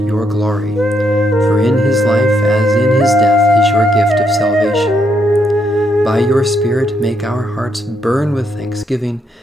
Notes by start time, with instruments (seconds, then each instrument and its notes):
Already playing: ambient pad G#2
0.76 native american-style wooden flute C5
1.32 native american-style wooden flute A#4
1.74 native american-style wooden flute C5
3.01 native american-style wooden flute F5
4.10 native american-style wooden flute D#5
4.26 native american-style wooden flute F5
4.40 native american-style wooden flute D#5
4.51 native american-style wooden flute D#5
4.65 native american-style wooden flute C5
4.74 native american-style wooden flute A#4
4.88 native american-style wooden flute G4
5.05 native american-style wooden flute G#4
7.79 ambient pad G#2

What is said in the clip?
your glory, for in his life as in his death is your gift of salvation. By your Spirit make our hearts burn with thanksgiving,